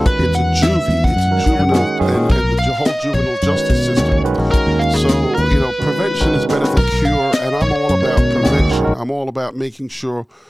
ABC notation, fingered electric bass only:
X:1
M:4/4
L:1/16
Q:1/4=107
K:B
V:1 name="Fingered electric bass" clef=bass
z E,,4- E,, E,,2 F,,2 z F,,2 z F,, A,, | B,,, B,,,2 z3 A,,, z F,, z B,,2 D,,2 B,,, A,,, | z D,,4- D,, D,,2 z8 | B,,, B,,,2 z3 A,,, z F,, z B,,2 D,,2 B,,, A,,, |]